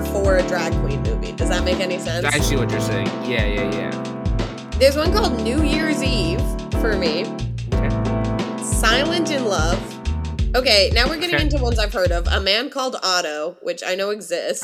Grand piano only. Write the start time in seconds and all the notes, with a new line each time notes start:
Already playing: D3 F#3 A3 C4 E4
0.25 D3 F#3 A3 C4 E4
0.38 D3 F#3 A3 C4 E4
1.40 D3 F#3 A3 C4 E4
2.39 C3 G3 A3 B3 E4
2.72 C3 G3 A3 B3 E4
3.57 C3 G3 A3 B3 E4
5.04 D3 F#3 A3 C4 E4
5.58 D3 F#3 A3 C4 E4
5.72 D3 F#3 A3 C4 E4
6.73 D3 F#3 A3 C4 E4
7.72 C3 G3 A3 B3 E4
8.05 C3 G3 A3 B3 E4
8.90 C3 G3 A3 B3 E4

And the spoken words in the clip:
for a drag queen movie. Does that make any sense? I see what you're saying. Yeah, yeah, yeah. There's one called New Year's Eve for me. Okay. Silent in Love. Okay, now we're getting Okay. into ones I've heard of. A Man Called Otto, which I know exists.